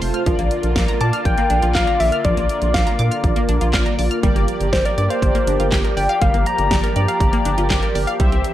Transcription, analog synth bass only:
0.02 F1
0.26 A#1
0.39 A#1
0.64 A#1
0.76 A#1
1.01 A#2
1.25 A#1
1.50 A#1
1.63 A#1
1.75 A#1
2.00 A#1
2.25 A#1
2.37 A#1
2.62 A#1
2.74 A#1
2.99 A#2
3.24 A#1
3.49 A#1
3.61 A#1
3.74 A#1
3.99 A#1
4.23 G1
4.36 G1
4.60 G1
4.73 G1
4.98 G2
5.22 G1
5.47 G1
5.59 G1
5.72 G1
5.97 G1
6.22 G1
6.34 G1
6.59 G1
6.71 G1
6.96 G2
7.20 G1
7.45 G1
7.58 G1
7.70 G1
7.95 G1
8.20 C2
8.32 C2

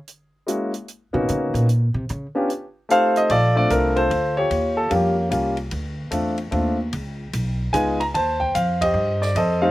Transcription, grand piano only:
0.47 G#3 A#3 C#4 E4 F#4
1.13 A#3 B3 C#4 D#4 F#4
2.35 B3 C#4 D4 F4 G4
2.89 A3 C4 D#4 F4 G4 A4 C5 F5
3.17 D#5
3.31 F4 A4 D5
3.55 A3 C4 D4 F4 D5
3.71 A#4
3.96 F4 A4 C5
4.37 F4 G4 C#5
4.77 A4
4.89 G3 A#3 C#4 F4 G4
4.94 A#3 C#4
5.30 G3 A#3 C#4 F4
6.11 A3 C4 D4 F4
6.51 A3 C4 D4 F4
7.73 G#3 B3 D#4 F4 G#5
8.00 A#5
8.14 C5 A5
8.40 G5
8.55 F5
8.81 G4 C5 D#5
9.22 D5
9.36 A4 C5 D#5
9.61 G3 A3 C4 D#4 A4 C5 F5

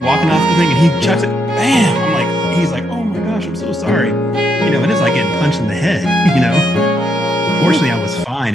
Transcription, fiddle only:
0.04 G#4
0.28 A#4
1.49 G#4
1.73 A#4
1.97 C#5
2.21 A#4
4.35 G#4
4.62 A#4
4.85 C#5
5.08 A#4
6.06 G#5
6.28 F5
6.52 D#5
6.76 C#5
6.99 A#4

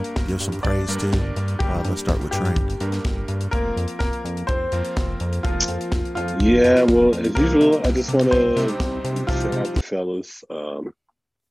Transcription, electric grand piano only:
Already playing: G2 A#3 D4 G4 A#4
0.89 G2 A#3 D4 G4 A#4
1.61 G2 A#3 D4 G4 A#4
2.81 G2 A#3 D4 G4 A#4
3.53 F3 A#3 C4 F4 A#4
4.73 F3 A#3 C4 F4 A#4
5.45 F3 A#3 C4 F4 A#4
6.65 F3 A#3 C4 F4 A#4
7.37 C3 G3 C4 D#4 G4
8.56 C3 G3 C4 D#4 G4
9.29 C3 G3 C4 D#4 G4

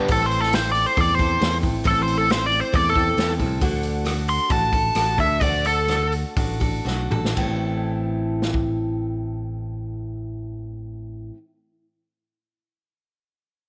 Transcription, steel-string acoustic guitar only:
Already playing: G4 B4
0.11 A2 E3 A3 C4 E4 A4
0.54 A3 C4 E4 A4
0.97 A3 C4 E4 A4
1.19 A3 C4 E4 A4
1.40 A3 C4 E4 A4
1.62 A3 C4 E4 A4
1.84 A2 E3 A3 C4 E4 A4
2.28 A3 C4 E4 A4
2.72 A3 C4 E4 A4
2.94 A3 C4 E4 A4
3.17 A3 C4 E4 A4
3.40 A3 C4 E4 A4
3.61 D3 A3 D4 F#4 A4
4.04 A3 D4 F#4 A4
4.49 A3 D4 F#4 A4
4.73 D4 F#4 A4
4.96 A3 D4 F#4 A4
5.18 D4 F#4 A4
5.42 D3 A3 D4 F#4 A4
5.87 A3 D4 F#4 A4
6.36 A3 D4 F#4 A4
6.60 D4 F#4 A4
6.85 A3 D4 F#4 A4
7.11 D4 F#4 A4
7.36 A2 E3 A3 C4 E4
7.41 A4

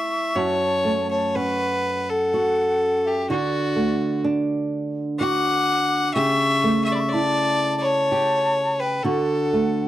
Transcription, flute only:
Already playing: C#6
0.37 A5
1.10 A5
1.36 F#5
2.10 F#5
3.06 E5
3.30 D5
5.20 D6
6.13 C#6
6.86 C#6
6.95 B5
7.00 C#6
7.07 C#6
7.12 A5
7.82 A5 B5
8.80 G5
9.04 F#5

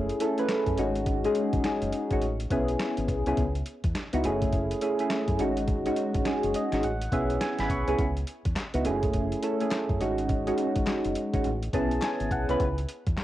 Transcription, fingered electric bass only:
Already playing: F#1
0.66 F#2
0.78 G#1
1.53 G#1
1.82 F#1
2.11 G#1
2.22 A1
2.50 B1
2.98 G#1
3.08 B1
3.26 C2
3.37 C#2
3.84 E2
3.95 muted fingered electric bass stroke
4.13 C#2
4.24 F#1
5.28 F#2
5.39 G#1
6.15 G#1
6.44 F#1
6.73 G#1
6.83 A1
7.12 B1
7.59 G#1
7.70 B1
7.88 C2
7.99 C#2
8.45 E2
8.56 muted fingered electric bass stroke
8.74 C#2
8.85 F#1
9.89 F#2
10.01 G#1
10.76 G#1
10.87 muted fingered electric bass stroke
11.05 F#1
11.34 G#1
11.45 A1
11.73 B1
12.20 G#1
12.31 B1
12.49 C2
12.60 C#2
13.07 E2
13.17 muted fingered electric bass stroke

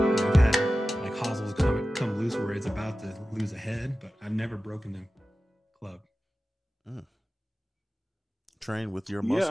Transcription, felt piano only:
Already playing: A3 C4 G4 B4
1.58 A3 C4 G4
1.63 B4
2.29 A3 C4 G4
2.34 B4
2.65 F#3 D4 E4
2.69 C#5
4.43 F#3 D4 E4
4.48 C#5
5.15 F#3 D4 E4
5.20 B4

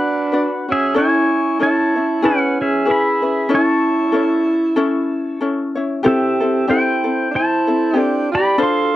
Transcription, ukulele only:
Already playing: D4 F#4 B4 D5
0.32 D4 F#4 B4 D5
0.69 F#4
0.94 C#4 E4 A4 C#5
1.59 C#4 E4 A4 C#5
1.95 C#4 E4 C#5
2.22 C#4 E4 G#4 B4
2.85 C#4 E4 G#4 B4
3.22 C#4 E4 B4
3.49 C#4 E4 A4 C#5
4.12 C#4 E4 A4 C#5
4.76 C#4 E4 A4 C#5
5.41 C#4 E4 A4 C#5
5.75 C#4 E4 C#5
6.03 C4 E4 G4 A4
6.40 C4 E4 A4
6.68 C4 E4 G4 A4
7.04 C4 E4 A4
7.67 C4 E4 A4
7.94 C4 E4 G4 A4
8.58 D4 F4 A4 C5

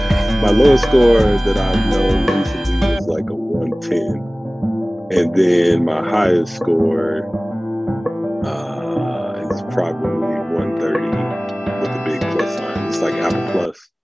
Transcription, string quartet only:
Already playing: A2 A3 B4 G5
3.24 A3
3.42 C5
8.97 G4
9.36 E5

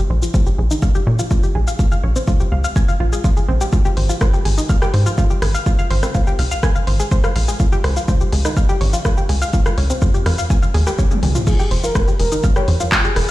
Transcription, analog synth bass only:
0.10 A#1
0.34 A#1
0.58 A#1
1.07 A#2
1.55 A#1
2.03 A#1
2.28 C#2
2.52 C#2
3.00 A#1
3.49 A#1
3.97 G#1
4.21 G#1
4.45 G#1
4.94 G#2
5.42 G#1
5.91 G#1
6.15 C2
6.39 C2
6.87 G#1
7.36 A#1
7.84 C#2
8.08 C#2
8.33 C#2
8.81 G#1
9.29 C#2
9.78 C#2
10.02 F2
10.26 F2
10.74 D#2
11.23 C#2
11.71 F1
11.95 F1
12.20 F1
12.68 F2
13.16 F1

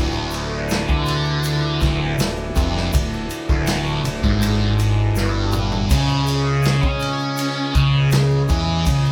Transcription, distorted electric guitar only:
Already playing: D2
0.88 D3
1.81 D2
2.18 D2
2.55 F2
2.93 D2
3.49 D2
4.05 D2
4.23 G#2
5.17 G2
5.91 C#3
6.82 C#4
7.74 C#3
8.12 C#3
8.49 E3
8.87 C#3

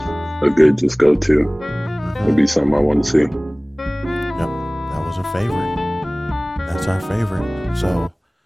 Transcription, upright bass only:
0.05 E2
0.51 F2
0.60 B1
1.05 muted upright bass stroke
1.15 F#1
1.59 muted upright bass stroke
1.69 A#1
2.23 D#2
2.67 G1
2.77 G#1
3.05 B1
3.32 C#2
3.86 G#1
4.40 C2
4.94 G1
5.38 muted upright bass stroke
5.49 F1
5.76 F2
6.02 D2
6.29 C2
6.46 muted upright bass stroke
6.56 D#2
6.82 C#2
7.10 G#1
7.37 C2
7.64 A#1
7.91 A1

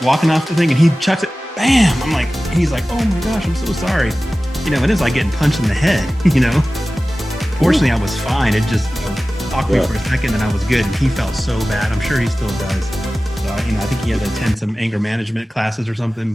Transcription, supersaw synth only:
0.02 G4
0.13 G4
0.24 B4 D5
0.35 G4
0.46 G4
0.57 G4
0.68 C5 E5
1.68 A4 C5
1.79 F4
1.90 F4
2.01 A4 C5
2.12 F4
2.23 F4
2.34 F4
2.45 F4 A4
2.56 F4
2.67 F4
2.78 F4
2.89 A4 C5
3.00 F4
3.11 F4
3.22 G4 B4
3.34 F4
3.44 A4 C5
3.55 C4
3.66 C4
3.77 F4 A4
3.88 C4
3.99 C4
4.10 C4
4.21 E4 G4
4.32 C4
4.44 C4
4.55 C4
4.66 A4 C5
4.77 C4
4.88 C4
4.99 F4 A4
5.10 C4
5.21 A4 C5
5.32 E4
5.43 E4
5.54 G4 B4
5.65 E4
5.76 E4
5.87 E4
5.98 C4 A4
6.09 E4
6.20 E4
6.31 E4
6.42 A4 C5
6.53 E4
6.64 E4
6.75 G4 B4
6.86 E4
6.97 C5 E5
7.08 A4
7.19 A4
7.30 B4 D5
7.41 A4
7.52 A4
7.63 A4
7.74 C5 E5
7.85 A4
7.96 A4
8.07 A4
8.18 C5 E5
8.29 A4
8.40 A4
8.52 E5 G5
8.63 A4
8.74 E5 G5
8.85 B4
8.96 B4
9.07 G4 E5
9.18 B4
9.29 B4
9.40 B4
9.51 G4 E5
9.62 B4
9.73 B4
9.84 B4
9.95 E5 G5
10.06 B4
10.17 B4
10.28 D5 F5
10.39 B4
10.50 B4 D5
10.61 E4
10.72 E4
10.83 G4 B4
10.94 E4
11.05 E4
11.16 E4
11.27 G4 B4
11.38 E4
11.49 E4
11.61 E4
11.72 B4 D5
11.83 E4
11.94 E4
12.05 E4 C5
12.16 E4
12.27 C5 E5
12.38 G4
12.49 G4
12.60 B4 D5
12.71 G4
12.82 G4
12.93 G4
13.04 E4 C5
13.15 G4
13.26 G4
13.37 G4
13.48 C5 E5
13.59 G4
13.70 G4
13.81 B4 D5
13.92 G4
14.03 C5 E5
14.14 G4
14.25 G4
14.36 B4 D5
14.47 G4

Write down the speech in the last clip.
walking off the thing, and he chucks it. Bam! I'm like, he's like, oh my gosh, I'm so sorry. You know, and it is like getting punched in the head. You know. Fortunately, I was fine. It just you know clocked me for a second, and I was good. And he felt so bad. I'm sure he still does. So you know, I think he had to attend some anger management classes or something.